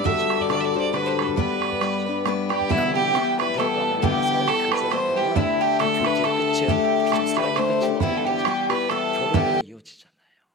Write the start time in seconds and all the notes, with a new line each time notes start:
Already playing: G2 G3
0.04 D3 D4 F#4 A4 E5 E6, bodhran
0.30 bodhran
0.39 D5 D6, bodhran
0.49 D3 D4 F#4 A4 D5 D6, bodhran
0.61 D5 E5 D6
0.74 D4 F#4 A4 C5
0.79 D5
0.92 D3 D4 F#4 A4 B4 B5, bodhran
1.06 B4 C5 B5
1.19 A4 B4 B5, bodhran
1.24 B4
1.28 bodhran
1.36 G3 B3 D4 B4 B5, bodhran
1.62 bodhran
1.72 bodhran
1.81 G3 B3 D4 B4, bodhran
2.06 B3 D4 B4
2.25 G3 B3 D4 B4, bodhran
2.49 B3 D4 G4 B4 G5, bodhran
2.61 bodhran
2.69 G2 D3 E3 G3 B3 E4 G4 E5, bodhran
2.85 A4 A5
2.95 G4 G5
3.14 E3 G3 B3 G4, bodhran
3.38 E3 G3 B3 G4 B4 B5, bodhran
3.57 E3 G3 B3 G4 A4 A5, bodhran
3.98 A4
4.02 G2 D3 E3 G3 B3 G4 G5, bodhran
4.47 E3 G3 B3 G4 A4 A5, bodhran
4.72 B4 B5, bodhran
4.91 E3 G3 B3 G4 C5 C6, bodhran
5.16 G4 G5
5.35 D3 A3 D4 E4 G4 E5, bodhran
5.60 G4 G5
5.79 D3 A3 D4 G4 A4 A5, bodhran
5.98 C6
6.04 B4 B5, bodhran
6.24 D3 A3 D4 G4 A4 A5, bodhran
6.50 A4
6.68 D3 A3 D4 G4 G5, bodhran
6.85 G4
7.00 G4
7.12 D3 A3 D4 G4 A4 A5, bodhran
7.37 A3 D4 G4 B4 B5, bodhran
7.56 D3 A3 D4 G4 C5 C6, bodhran
7.81 A3 D4 G4
8.00 G2 D3 E3 G3 B3 E4 G4 E5, bodhran
8.17 A4
8.25 G4 G5
8.45 E3 G3 B3 G4, bodhran
8.69 E3 G3 B3 G4 B4 B5, bodhran
8.89 E3 G3 B3 G4 A4 A5, bodhran
9.34 G2 D3 E3 G3 B3 G4 G5, bodhran